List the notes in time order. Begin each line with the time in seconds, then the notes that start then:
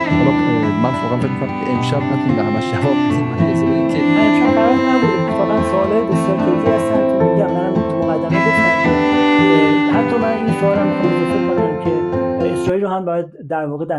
Already playing: E4
0.08 E2 E3 G3 D4
0.12 D4 G4
0.38 D4
0.63 E3 E4
0.94 D4
1.19 B2 G3 B3
1.49 G4
1.75 B2
2.00 C3 D4
2.29 D3 C4 F4
2.57 F4
2.82 C3 D4
3.10 B2 A3
3.38 A2 E3 A3 C4 E4
3.66 C4
3.91 E3 D4
4.22 E4
4.45 A2 C4 E4
4.75 C4
5.02 E3 A4
5.27 A3
5.31 E4
5.57 E2 A3 C4
5.84 E4
6.09 E3 A3 C4
6.37 A3 D4
6.52 E4
6.66 A2 C4 E4
6.93 C4
7.20 E3 A4
7.48 E4
7.75 E2 A3 C4
8.02 E4
8.30 E3 C4 E4
8.57 A3 E4
8.84 E2 B3 D4 G4
9.12 B3 D4
9.38 E3 G4
9.66 G4
9.92 B2 G3 B3
10.21 G4
10.46 E3 B3 D4
10.74 G3 C4 D4
11.03 D3 F3 F4
11.31 C4 F4
11.57 A3 A4
11.85 F4
12.12 A2 C4
12.40 F4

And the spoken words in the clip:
حالا من واقعا فکر می‌کنم که امشب نتونیم به همش جواب بدیم ولی اجازه بدین که امشب قرار نبود. اتفاقا سوالای بسیار کلیدی هستن. تو میگم منم تو مقدمه گفتم که حتی من این سوالم می‌خوام اضافه کنم که اسرائیل رو هم باید در واقع در